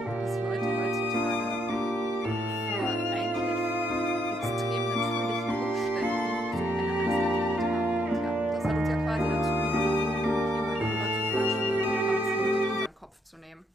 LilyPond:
<<
  \new Staff \with { instrumentName = "Violin" } { \time 4/4 \key bes \major \tempo 4 = 56 r8 ees'''4 d'''8 f'''4 ees'''4 | d'''4 c'''4 bes''4. r8 | r8 ees'''4 d'''8 f'''4 ees'''8. d'''16 | }
  \new Staff \with { instrumentName = "Cello" } { \time 4/4 \key bes \major g'4 f'8 g'8 a'8 f'4. | g'8 f'8 g'8 a'8 g'4 f'8 d'8 | ees'8 f'8 g'8 bes'8 a'8 g'4. | }
  \new Staff \with { instrumentName = "Grand piano" } { \time 4/4 \key bes \major bes,8 <bes d' f'>8 <bes d' f'>8 <bes d' f'>8 a,8 <c' ees' f'>8 <c' ees' f'>8 <c' ees' f'>8 | bes,8 <bes d' f'>8 <bes d' f'>8 <bes d' f'>8 f,8 <bes d' f'>8 <bes d' f'>8 <bes d' f'>8 | ees,8 <bes d' g'>8 <bes d' g'>8 <bes d' g'>8 a,8 <a c' g'>8 <a c' g'>8 <a c' g'>8 | }
>>